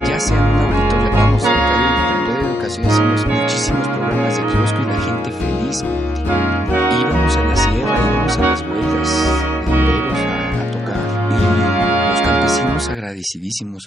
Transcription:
Already playing: A#1 A#2 F3 G#3 A#3 C#4 F4 G#4 C#5
0.13 muted upright bass stroke
0.27 G#1 A#2 G#3 C#4 F4 G#4 A#4 F5
0.69 F1 A#2 C#3 F3 G#3 C#4 F4 A#4 C#5 G#5
1.12 G#1 A#2 C#3 F3 G#3 C#4 F4 A#4 C#5 G#5
1.41 C#3 F3 A#3 G#4 C#5 F5 A#5, muted upright bass stroke
1.55 C#2 A#2 G#3 C#4 F4
1.97 D#2 A#2 G#3 C#4 F4
2.26 muted upright bass stroke
2.40 F2 A#2 G#3 C#4 F4
2.83 G#2 A#2 F3 G#3 C#4 D#4 F4 G#4 A#4 D#5
3.25 A#2 F3 G#3 A#3 C#4 D#4 F4 G#4 C#5
3.29 F4
3.67 A#2 C3 G#3 C#4 F4 G#4 A#4 F5
3.97 G#3 C#4 F4 G#4 A#4 F5
4.11 A#2 F3 G#3 A#3 C#4 F4 G#4 C#5
4.41 F3 G#3 C#4 D#4 G#4 A#4 D#5
4.53 G#2 A#2 G#3 C#4 F4
4.83 G#3 C#4 F4 G#4 A#4 F5
4.96 F2 A#2 G#3 C#4 F4
5.39 C2 A#2 G#3 C#4 F4
5.82 C#2 A#2 G#3 C#4 F4
6.25 F2 A#2 G#3 C#4 F4 G#4 A#4 F5
6.67 D#2 C#3 D#3 F#3 A#3 C#4 F#4 C#5 F#5
6.71 D#4 A#4
7.10 C#2 C#3 D#3 F#3 A#3 C#4 F#4 C#5 D#5 A#5
7.52 F#1 C#3 D#3 F#3 A#3 C#4 F#4 C#5 D#5 A#5
7.56 F#4
7.82 A#2 C#3 G#3 F#4 C#5 D#5 G#5, muted upright bass stroke
7.95 A#1 D#3 A#3 C#4 F#4
8.24 A#3 C#4 D#4 F#4 A#4 C#5 F#5
8.38 D#2 D#3 A#3 C#4 D#4 F#4 A#4 C#5 F#5
8.67 F#3 A#3 C#4 D#4 F#4 A#4 D#5
8.82 D#2 D#3 A#3 C#4 F#4
9.24 C#2 D#3 A#3 C#4 F#4
9.66 C2 D#3 F#3 A#3 C#4 D#4 F#4 A#4 D#5
9.96 muted upright bass stroke
10.09 A#1 A#2 C#3 F3 G#3 A#3 C#4 F4 G#4 C#5
10.52 A#2 F3 G#3 C#4
10.82 G#3 C#4 F4 G#4 A#4 F5
10.94 G#2 A#2 F3 G#3 C#4
11.38 F#2 A#2 F3 G#3 C#4
11.80 F2 A#2 F3 G#3 C#4
12.11 muted upright bass stroke
12.23 D#2 A#2 F3 G#3 C#4
12.66 C#2 A#2 F3 G#3 C#4

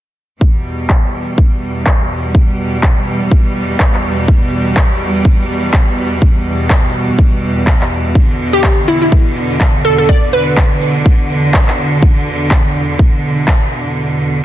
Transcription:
0.41 E2 B2 G3, kick
0.90 kick, clap
1.38 kick
1.86 kick, clap
2.35 kick
2.83 kick, clap
3.31 kick
3.80 kick, clap
3.94 clap
4.28 kick
4.77 kick, clap
5.25 kick
5.73 kick, clap
6.22 kick
6.70 kick, clap
7.19 kick
7.67 kick, clap
7.81 clap
8.15 D3, kick
8.53 G4
8.64 kick, clap
8.88 E4
9.02 E4
9.12 kick
9.61 kick, clap
9.85 A4
9.98 A4
10.09 D5, kick
10.33 B4
10.57 kick, clap
11.06 kick
11.54 kick, clap
11.68 clap
12.02 kick
12.51 kick, clap
12.99 kick
13.48 kick, clap

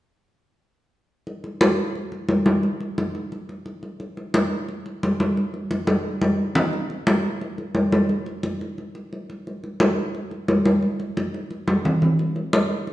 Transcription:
1.27 high conga
1.44 high conga
1.61 high conga
1.95 high conga
2.12 high conga
2.29 high conga
2.46 high conga
2.63 high conga
2.80 high conga
2.98 high conga
3.15 high conga
3.32 high conga
3.49 high conga
3.66 high conga
3.83 high conga
4.00 high conga
4.17 high conga
4.34 high conga
4.69 high conga
4.86 high conga
5.03 high conga
5.20 high conga
5.37 high conga
5.54 high conga
5.71 high conga
5.87 high conga
6.22 high conga
6.55 low conga
6.73 high conga
6.90 high conga
7.07 high conga
7.41 high conga
7.58 high conga
7.75 high conga
7.92 high conga
8.09 high conga
8.26 high conga
8.43 high conga
8.61 high conga
8.78 high conga
8.95 high conga
9.13 high conga
9.30 high conga
9.47 high conga
9.64 high conga
9.80 high conga
10.14 high conga
10.31 high conga
10.48 high conga
10.65 high conga
10.83 high conga
11.00 high conga
11.17 high conga
11.34 high conga
11.51 high conga
11.68 high conga
11.85 low conga
12.02 low conga
12.19 high conga
12.36 high conga
12.53 high conga
12.87 high conga

